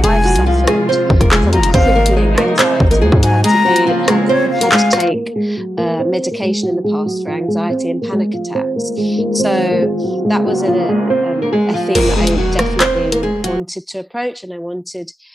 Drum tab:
CC |------------------------------------------------|------------------------------------------------|------------------------------------------------|------------------------------------------------|
HH |x--------x--------x--------------x--------x--x--|x--------x--------x-----x--------x--------x-----|x--------x--------x--------------x--------x-x-x-|------------------------------------------------|
CP |------------------------------------x-----------|------------------------x-----------------------|------------------------------------x-----------|------------------------------------------------|
SD |------------------r-----------------------------|------------------r-----------------------------|------------------r-----------------------r-----|------------------------------------------------|
BD |------------------------------o--o--------------|o-----------------------------o--------o--------|------------------------------------------------|------------------------------------------------|

CC |------------------------------------------------|------------------------------------------------|------------------------------------------------|x-----------------------------------------------|
HH |------------------------------------------------|------------------------------------------------|------------------------------------------------|x--------x--------x-----x--------x--------x-----|
CP |------------------------------------------------|------------------------------------------------|------------------------------------------------|------------------------x-----------------------|
SD |------------------------------------------------|------------------------------------------------|------------------------------------------------|------------------r-----------------------------|
BD |------------------------------------------------|------------------------------------------------|------------------------------------------------|------------------------------------------------|